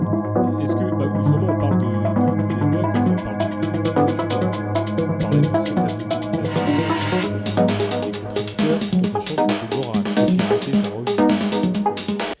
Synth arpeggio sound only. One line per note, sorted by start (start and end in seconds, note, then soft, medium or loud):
0.02 0.08 E3 medium
0.13 0.20 E4 loud
0.35 0.42 F#3 loud
0.69 0.76 E4 medium
0.92 0.99 E3 medium
1.03 1.10 E3 medium
1.15 1.19 E3 medium
1.26 1.36 D3 loud
1.37 1.44 E3 medium
1.48 1.55 E4 loud
1.71 1.78 F#3 loud
2.05 2.12 E4 medium
2.27 2.34 E3 medium
2.39 2.45 E3 medium
2.50 2.54 E3 medium
2.61 2.71 D3 loud
2.72 2.79 E3 medium
2.84 2.91 E4 loud
3.06 3.13 F#3 loud
3.40 3.47 E4 medium
3.63 3.69 E3 medium
3.74 3.81 E3 medium
3.85 3.89 E3 medium
3.96 4.07 D3 loud
4.08 4.15 E3 medium
4.19 4.26 E4 loud
4.41 4.48 F#3 loud
4.75 4.82 E4 medium
4.98 5.05 E3 medium
5.09 5.16 E3 medium
5.20 5.25 E3 medium
5.32 5.42 D3 loud
5.43 5.50 E3 medium
5.54 5.61 E4 medium
5.77 5.84 F#3 loud
6.11 6.17 E4 medium
6.33 6.40 E3 medium
6.44 6.51 E3 medium
6.56 6.60 E3 medium
6.67 6.77 D3 loud
6.78 6.85 E3 medium
6.90 6.96 E4 loud
7.12 7.19 F#3 loud
7.23 7.30 G#3 medium
7.35 7.42 G#3 medium
7.46 7.50 G#3 medium
7.57 7.68 F#3 loud
7.69 7.75 G#3 medium
7.80 7.87 G#4 loud
8.02 8.09 G#3 loud
8.36 8.43 G#4 medium
8.59 8.66 G#3 medium
8.70 8.77 G#3 medium
8.81 8.85 G#3 medium
8.93 9.03 F#3 loud
9.04 9.11 G#3 medium
9.15 9.22 G#4 loud
9.38 9.45 G#3 loud
9.72 9.78 G#4 medium
9.94 10.01 G#3 medium
10.05 10.12 G#3 medium
10.17 10.21 G#3 medium
10.28 10.38 F#3 loud
10.39 10.46 G#3 medium
10.51 10.57 G#4 loud
10.73 10.80 G#3 loud
11.07 11.14 G#4 medium
11.29 11.36 G#3 medium
11.41 11.48 G#3 medium
11.52 11.56 G#3 medium
11.63 11.74 F#3 loud
11.75 11.81 G#3 medium
11.86 11.93 G#4 loud
12.08 12.15 G#3 loud